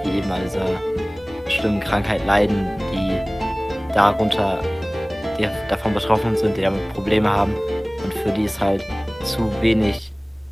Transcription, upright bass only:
0.03 A#1
0.95 E2
1.86 A1
2.16 A1
2.48 G1
2.77 F1
3.68 D2
4.61 E2
5.53 A1
6.44 F1
6.73 A#1
7.04 C2
7.35 D2
8.26 D2
8.58 E2
8.88 D2
9.20 C2

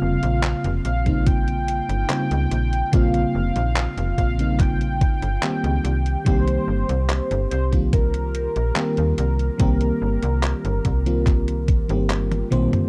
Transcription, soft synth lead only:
Already playing: F5
0.85 F5
1.26 G5
2.93 F5
4.18 F5
4.60 G5
6.26 C5
7.51 C5
7.93 A#4
9.18 A#4

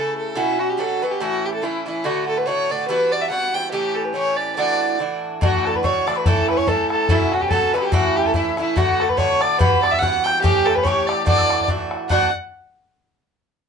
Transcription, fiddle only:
Already playing: A4
0.18 A4
0.37 E4
0.59 F#4
0.70 G4
0.80 A4
1.02 B4
1.11 G4
1.22 F#4
1.46 G4
1.54 A4
1.63 E4
1.87 E4
2.05 F#4
2.28 A4
2.38 B4
2.46 C#5
2.71 D5
2.88 B4
3.12 D5
3.22 E5
3.30 F#5
3.54 G5
3.72 G4
3.95 A4
4.04 B4
4.15 C#5
4.36 D5
4.56 D5
5.44 F#4
5.67 A4
5.75 B4
5.85 C#5
6.07 D5
6.17 B4
6.27 A4
6.50 B4
6.57 C#5
6.68 A4
6.91 A4
7.11 E4
7.33 F#4
7.41 G4
7.49 A4
7.73 B4
7.82 G4
7.92 F#4
8.16 G4
8.26 A4
8.35 E4
8.60 E4
8.77 F#4
9.01 A4
9.09 B4
9.17 C#5
9.41 D5
9.58 B4
9.82 D5
9.91 E5
9.99 F#5
10.24 G5
10.42 G4
10.65 A4
10.75 B4
10.83 C#5
11.07 D5
11.26 D5
12.09 F#5

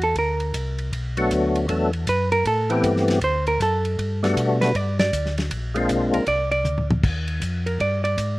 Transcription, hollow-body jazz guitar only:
0.03 A4
0.19 A#4
2.09 B4
2.32 A#4
2.47 A4
3.24 C5
3.48 A#4
3.62 A4
4.61 B4
4.76 D5
5.00 D5
6.14 A#4
6.28 D5
6.51 D5
7.66 A#4
7.81 D5
8.04 D5

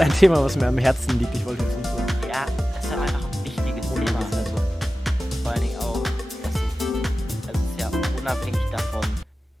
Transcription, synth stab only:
0.00 F3 C4 D4 E4
1.59 G3 A3 B3 F4
1.97 G3 A3 B3 F4
2.83 G3 A3 B3 F4
3.57 A3 C4 D4 E4
3.96 A3 C4 D4 E4
5.56 A3 B3 C4 G4
5.94 A3 B3 C4 G4
6.79 A3 B3 C4 G4
7.54 F3 C4 D4 E4
7.92 F3 C4 D4 E4

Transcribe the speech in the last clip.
ein Thema, was mir am Herzen liegt. Ich wollte jetzt nicht so Ja, es ist ja einfach ein wichtiges Thema. Also ja. Vor allen Dingen auch, dass es, also es ist ja unabhängig davon,